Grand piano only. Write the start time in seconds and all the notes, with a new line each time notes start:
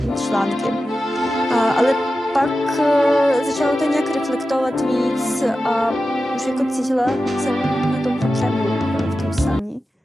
Already playing: G3 B3 D4 F4
0.08 D3 C4 D4 E4 A4
0.16 F4
1.24 C4 D4 F4 A4
2.41 C#3 C#4 E4 G4 A4
3.56 C#4 E4 G4 A4
3.66 B4
4.72 D3 C4 D4 F4 A4
5.88 C4 D4 F4 B4
7.05 G2 B3 D4 F4 G4
8.20 A2 A3 C#4 E4 G4
9.37 D3 A3 C4 D4 E4
9.47 F4